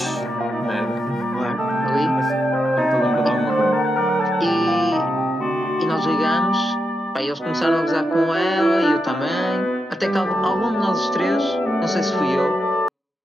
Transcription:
0.00 0.17 C3 medium
0.00 1.11 A3 medium
0.00 0.15 D5 soft
0.00 0.15 F#5 soft
0.05 0.18 D#4 medium
0.15 1.55 A#2 medium
0.15 0.40 D4 medium
0.15 0.28 A#4 medium
0.15 0.30 G5 medium
0.27 0.40 D5 soft
0.27 0.42 A#5 soft
0.39 0.46 F4 medium
0.39 0.51 A#4 soft
0.39 0.53 G5 soft
0.50 0.63 D#4 medium
0.50 0.62 D5 soft
0.50 0.64 A#5 soft
0.62 1.10 D4 medium
0.62 0.75 A#4 soft
0.62 0.77 G5 soft
0.73 0.87 D5 soft
0.73 0.89 A#5 soft
0.85 0.99 A#4 soft
0.85 1.00 G5 soft
0.98 1.09 D5 soft
0.98 1.09 A#5 medium
1.09 1.58 G3 medium
1.09 1.23 A#4 medium
1.09 1.23 G5 medium
1.21 1.35 D5 soft
1.21 1.35 A#5 soft
1.33 1.47 A#4 medium
1.33 1.47 G5 medium
1.45 1.57 D5 soft
1.45 1.57 A#5 soft
1.57 2.97 C3 medium
1.57 2.05 A3 medium
1.57 2.26 A4 medium
1.57 1.70 D#5 medium
1.57 2.75 G5 medium
1.69 1.83 G5 medium
1.81 1.96 A5 medium
1.94 2.08 G5 soft
2.07 2.72 C4 medium
2.07 2.20 D#5 medium
2.18 2.31 G5 medium
2.29 2.55 D4 medium
2.29 2.43 A5 soft
2.42 2.55 G5 medium
2.53 2.77 C5 medium
2.53 2.67 D#5 medium
2.65 2.79 G5 soft
2.77 3.02 D#4 loud
2.77 2.91 A5 medium
2.89 3.00 G5 soft
3.01 4.28 D3 medium
3.01 3.92 A3 medium
3.01 3.24 D4 medium
3.01 3.15 D5 medium
3.01 4.41 F#5 medium
3.14 3.27 F#5 medium
3.25 3.36 D4 medium
3.25 3.39 A5 medium
3.37 3.52 F#5 medium
3.49 3.72 C5 medium
3.49 3.63 D5 medium
3.61 3.74 F#5 medium
3.72 3.95 A#4 medium
3.72 3.86 A5 medium
3.85 3.99 F#5 medium
3.96 4.46 F#3 medium
3.96 4.21 A#4 loud
3.96 4.11 D5 medium
4.09 4.22 F#5 soft
4.20 4.46 A4 medium
4.20 4.34 A5 medium
4.33 4.44 F#5 medium
4.44 4.93 A#2 medium
4.44 4.92 G3 medium
4.44 4.69 G4 medium
4.44 4.80 D5 medium
4.44 4.88 G5 medium
4.68 4.91 F4 medium
4.92 5.42 C3 medium
4.92 5.42 C4 medium
4.92 5.02 D#4 medium
4.92 5.40 D#5 medium
4.92 5.42 A5 medium
5.16 5.40 G4 medium
5.40 5.90 D3 medium
5.40 5.92 A3 medium
5.40 5.64 F#4 medium
5.40 5.89 D5 medium
5.40 5.92 C6 medium
5.65 5.89 F#4 medium
5.90 7.13 G3 medium
5.90 7.15 A#3 soft
5.90 6.88 G4 medium
5.90 7.13 D5 medium
5.90 7.15 A#5 medium
7.15 7.26 D4 medium
7.39 7.61 B2 medium
7.39 7.50 B3 medium
7.39 7.62 B3 medium
7.39 7.65 B4 medium
7.62 7.74 E3 medium
7.62 7.86 E4 medium
7.62 7.73 E4 medium
7.62 7.87 E4 medium
7.62 7.74 E4 medium
7.86 8.10 D3 medium
7.86 8.10 D4 medium
7.86 7.98 D4 soft
7.86 8.13 D4 medium
7.86 7.98 D4 medium
8.10 8.21 E3 medium
8.10 8.36 E4 medium
8.10 8.34 E4 medium
8.10 8.22 E4 medium
8.10 8.23 E4 medium
8.35 8.60 F#3 medium
8.35 8.58 F#4 medium
8.35 8.61 F#4 medium
8.35 8.46 F#4 medium
8.35 8.59 F#4 medium
8.58 8.81 E3 medium
8.58 8.81 E4 medium
8.58 8.82 E4 medium
8.58 8.84 E4 medium
8.58 8.70 E4 medium
8.82 8.93 D3 medium
8.82 8.93 D4 medium
8.82 9.08 D4 medium
8.82 8.93 D4 medium
8.82 8.94 D4 medium
9.05 9.31 C3 medium
9.05 9.16 C4 medium
9.05 9.30 C4 medium
9.05 9.32 C4 medium
9.05 9.30 C4 medium
9.29 9.77 B2 medium
9.29 9.77 B3 medium
9.29 9.78 B3 medium
9.29 9.78 B4 medium
10.01 10.12 G2 medium
10.01 10.26 G3 medium
10.01 10.24 G3 medium
10.01 10.24 G4 medium
10.01 10.08 G4 medium
10.25 10.69 D2 medium
10.25 10.48 F#3 medium
10.25 10.74 A4 medium
10.25 10.69 D5 medium
10.25 10.69 A5 medium
10.48 10.74 B3 medium
10.72 11.20 F#2 medium
10.72 10.97 A3 medium
10.72 11.20 F#4 medium
10.72 11.21 D5 medium
10.72 11.21 A5 medium
10.96 11.18 B3 medium
11.18 11.65 E2 medium
11.18 11.44 C#4 medium
11.18 11.65 G4 medium
11.18 11.67 E5 medium
11.18 11.67 G5 medium
11.42 11.67 B3 medium
11.65 12.88 F#2 medium
11.65 11.91 A3 medium
11.65 12.11 A4 medium
11.65 12.12 D5 medium
11.65 12.13 F#5 medium
11.89 12.12 G3 medium
12.12 12.58 F#3 medium
12.12 12.23 A4 medium
12.12 12.59 D5 medium
12.12 12.59 A5 medium
12.37 12.47 B4 medium
12.59 12.88 A4 medium
12.59 12.88 D5 medium
12.59 12.88 A5 medium

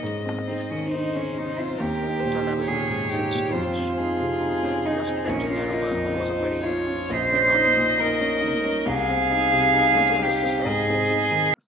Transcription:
0.00 1.77 G#2 medium
0.00 0.91 D#5 medium
0.25 0.61 C4 soft
0.47 0.72 C4 medium
0.47 0.84 D#4 soft
0.71 1.07 D#3 soft
0.71 0.92 C#4 medium
0.92 1.18 D#4 medium
0.92 1.29 D#4 soft
0.92 1.79 C5 medium
1.15 1.37 C#4 soft
1.15 1.40 C#4 medium
1.37 1.72 D#4 soft
1.37 1.61 D#4 medium
1.60 1.81 C4 soft
1.60 1.82 F4 medium
1.78 3.50 D#2 medium
1.78 2.69 G4 medium
1.78 2.21 A#4 medium
2.03 2.37 D#4 soft
2.20 2.64 C5 medium
2.25 2.59 A#2 soft
2.47 2.81 D#4 soft
2.65 3.02 A#2 soft
2.65 3.12 G#4 medium
2.65 3.54 C#5 medium
2.89 3.11 G#2 soft
3.10 3.46 D#4 medium
3.10 3.53 G4 medium
3.34 3.55 A#2 soft
3.53 5.24 F2 medium
3.53 4.87 F4 medium
3.53 3.99 C5 medium
3.77 4.11 C4 soft
3.97 4.33 D#4 soft
3.97 5.31 G#4 medium
4.20 4.55 C3 soft
4.41 4.76 D#4 medium
4.63 4.85 C#4 soft
4.85 5.20 D#4 medium
4.85 5.29 D#4 medium
5.07 5.28 C4 soft
5.27 7.06 A#1 medium
5.27 5.50 C#4 medium
5.27 6.16 A#4 medium
5.48 5.84 C#4 soft
5.48 5.75 F4 medium
5.69 6.65 D#4 medium
5.69 6.06 F4 soft
5.91 6.29 F2 soft
6.14 6.53 F4 medium
6.14 6.63 C5 medium
6.39 6.63 D#4 soft
6.63 7.01 F4 medium
6.63 7.14 F4 medium
6.63 7.13 C#5 medium
6.87 7.11 C#4 soft
7.09 8.83 A#1 medium
7.09 8.01 C5 loud
7.09 8.88 D#5 medium
7.32 7.68 C#4 soft
7.52 7.89 D#4 medium
7.77 8.12 A#2 soft
7.98 8.34 D#4 medium
7.98 8.89 A#4 medium
8.21 8.43 C#4 soft
8.41 8.78 D#4 medium
8.64 8.87 C#4 soft
8.86 10.62 C2 medium
8.86 10.23 G#4 loud
8.86 10.64 F5 medium
9.08 9.44 C4 medium
9.31 9.67 D#4 medium
9.52 9.89 C3 soft
9.74 10.11 D#4 medium
9.96 10.20 C#4 soft
10.19 10.57 D#4 medium
10.19 10.66 G4 medium
10.42 10.66 C4 medium
10.65 11.54 G#2 medium
10.65 11.54 G#4 loud
10.65 11.54 D#5 medium
10.87 11.24 C4 medium
11.10 11.47 D#4 medium
11.31 11.54 D#3 medium

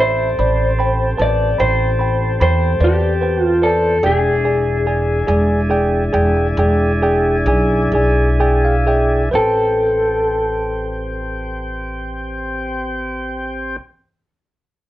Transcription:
0.00 0.35 A1 medium
0.00 3.98 C4 medium
0.00 3.98 G4 medium
0.00 3.99 A4 medium
0.00 0.29 C5 soft
0.00 1.21 C5 medium
0.00 0.29 E5 medium
0.00 0.28 B5 medium
0.38 1.15 A1 medium
0.38 0.69 C5 soft
0.38 0.69 D5 medium
0.38 0.69 B5 soft
0.79 1.09 C5 soft
0.79 1.10 G5 medium
0.79 1.09 B5 medium
1.18 1.56 A1 medium
1.18 1.49 B4 soft
1.18 1.49 C5 soft
1.18 1.49 A5 medium
1.22 1.60 D5 medium
1.58 2.37 A1 medium
1.58 1.90 C5 soft
1.58 2.37 C5 medium
1.58 1.90 G5 medium
1.58 1.89 B5 soft
1.99 2.30 C5 soft
1.99 2.31 G5 medium
1.99 2.30 B5 soft
2.40 2.78 E2 loud
2.40 2.71 C5 soft
2.40 2.79 C5 medium
2.40 2.71 G5 medium
2.40 2.71 B5 soft
2.80 3.99 E2 medium
2.80 3.44 G4 medium
2.80 3.11 B4 medium
2.80 3.11 C5 soft
2.80 3.11 D5 medium
3.21 3.52 B4 medium
3.21 3.52 C5 soft
3.21 3.53 G5 medium
3.44 3.66 F4 medium
3.62 4.05 A4 medium
3.62 3.93 B4 soft
3.62 3.93 C5 soft
3.62 3.94 D5 medium
4.03 5.24 E1 medium
4.03 9.29 D4 medium
4.03 9.30 E4 medium
4.03 4.34 G#4 medium
4.03 9.29 G#4 medium
4.03 8.35 G#4 medium
4.03 4.34 D5 medium
4.03 4.35 G5 medium
4.45 4.76 G#4 soft
4.45 4.76 D5 soft
4.45 4.76 G#5 medium
4.87 5.18 G#4 medium
4.87 5.18 D5 soft
4.87 5.18 G#5 medium
5.27 6.10 E1 medium
5.27 5.60 G#4 medium
5.27 5.60 D5 medium
5.27 5.60 G#5 medium
5.70 6.03 G#4 medium
5.70 6.03 D5 medium
5.70 6.03 G5 medium
6.13 6.54 E1 medium
6.13 6.46 G#4 medium
6.13 6.46 D5 medium
6.13 6.47 G5 medium
6.57 7.42 E1 medium
6.57 6.91 G#4 medium
6.57 6.92 D5 medium
6.57 6.91 G5 medium
7.02 7.36 G#4 medium
7.02 7.36 D5 medium
7.02 7.36 G5 medium
7.46 7.88 B1 medium
7.46 7.81 G#4 medium
7.46 7.81 D5 medium
7.46 7.81 G#5 medium
7.92 9.29 B1 medium
7.92 8.27 G#4 medium
7.92 8.28 D5 medium
7.92 8.28 G#5 medium
8.40 8.74 G#4 medium
8.40 8.74 D5 medium
8.40 8.74 G5 medium
8.40 8.61 G#5 medium
8.65 8.85 F5 soft
8.86 9.21 G#4 medium
8.86 9.22 D5 soft
8.86 9.30 E5 soft
8.86 9.22 G5 medium
9.31 13.77 A1 medium
9.31 13.76 C4 medium
9.31 13.76 G4 medium
9.31 13.78 A4 medium
9.31 13.74 B4 medium
9.31 13.77 C5 medium
9.31 13.78 G5 medium

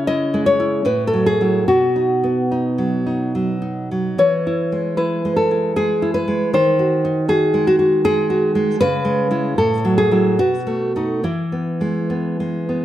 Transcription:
0.00 0.81 C#3 medium
0.00 0.85 C#4 soft
0.07 0.59 E4 soft
0.07 0.44 D#5 medium
0.34 0.84 G#3 soft
0.46 0.84 C#5 medium
0.60 0.85 E4 soft
0.85 1.65 A2 soft
0.85 1.05 B4 medium
1.07 1.27 A4 medium
1.14 1.40 F#3 soft
1.26 1.66 G#4 medium
1.41 1.65 F#3 soft
1.41 1.66 E4 soft
1.68 4.15 B2 soft
1.68 3.31 F#4 medium
1.96 2.50 D#4 soft
2.24 3.49 B3 soft
2.51 3.05 D#4 soft
2.78 3.34 F#3 soft
3.07 3.61 D#4 soft
3.35 3.90 F#3 soft
3.62 4.18 D#4 soft
3.91 4.19 F#3 soft
4.18 6.50 E3 soft
4.18 4.96 C#5 medium
4.47 4.96 E4 soft
4.72 5.24 G#3 soft
4.97 5.50 E4 soft
4.97 5.36 B4 medium
5.25 5.75 G#3 soft
5.36 5.75 A4 medium
5.51 6.01 E4 soft
5.76 6.27 G#3 soft
5.76 6.14 G#4 medium
6.02 6.54 E4 soft
6.14 6.52 B4 medium
6.28 6.54 G#3 soft
6.53 8.76 D#3 soft
6.53 7.26 C5 medium
6.79 7.27 F#4 soft
7.05 8.16 D#4 soft
7.28 7.66 F#4 soft
7.28 7.65 G#4 medium
7.54 8.03 G#3 soft
7.67 7.78 F#4 medium
7.79 8.29 F#4 soft
8.05 8.54 G#3 soft
8.05 8.78 G#4 medium
8.30 8.81 F#4 soft
8.55 8.81 G#3 soft
8.81 9.57 C#3 medium
8.81 9.56 B4 medium
9.05 9.29 G#3 soft
9.31 9.55 G#3 soft
9.31 9.56 E4 soft
9.58 10.37 A2 medium
9.58 9.97 A4 medium
9.85 10.10 F#3 soft
9.98 10.38 G#4 medium
10.11 10.37 F#3 soft
10.11 10.37 E4 soft
10.39 11.22 B2 soft
10.39 11.21 F#4 medium
10.67 10.95 A3 soft
10.96 11.22 A3 soft
10.96 11.23 D#4 soft
11.24 12.85 E3 soft
11.24 12.85 E4 medium
11.52 12.09 B3 soft
11.81 12.39 G#3 soft
12.10 12.68 B3 soft
12.40 12.85 G#3 soft
12.69 12.85 B3 soft

